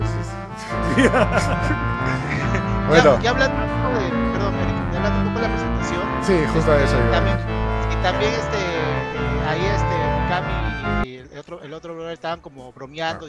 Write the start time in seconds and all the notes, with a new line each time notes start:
0.03 F3
0.25 G3
0.48 A3
0.69 A1 A2 F3 F4 D5
0.90 A#1 A#2
1.11 A1 A2
1.32 G1 G2 F5
1.53 A1 A2 G5
1.74 A#1 A#2
1.96 C2 C3 F5
2.17 D2 D3
2.39 A#1 A#2 G3 E4 E5
2.60 A1 A2
2.82 G1 G2 D5
3.03 F1 F2
3.24 G1 G2 A3 D4 E5
3.45 A1 A2
3.66 A#1 A#2 D5
3.87 C2 C3
4.09 A#1 A#2 A#3 C#4 C#5
4.30 A1 A2
4.51 G1 G2 A3 E5
4.72 F1 F2
4.94 G1 G2 G3 E4 A5
5.36 A1 A2 A#3 G5
5.57 A#1 A#2
5.78 D2 D3 A3 F4 F5
6.00 C2 C3
6.21 A#1 A#2 E5
6.41 A1 A2
6.62 F3 D5
7.46 A1 A2 E3 A4 E5
7.67 F5
7.88 E5
8.09 C2 C3 D5
8.30 D2 D3 E5
8.51 F5
8.72 C2 C3 G5
8.93 A5
9.15 B1 B2 D3 F5
9.36 E5
9.57 A1 A2 D5
9.78 C5
9.99 B1 B2 D5
10.20 E5
10.41 A1 A2 F5
10.61 G5
10.82 G#1 G#2 G#3 F4 F5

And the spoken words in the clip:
es- es- Ya- bueno, ya, hablando un poco de, perdón, Eric, ya hablando un poco de la presentación, sí, justo a este, eso iba a también- decir. Y también este, eh, ahí este Mikami y, y el otro, el otro brother estaban como bromeando, Ah.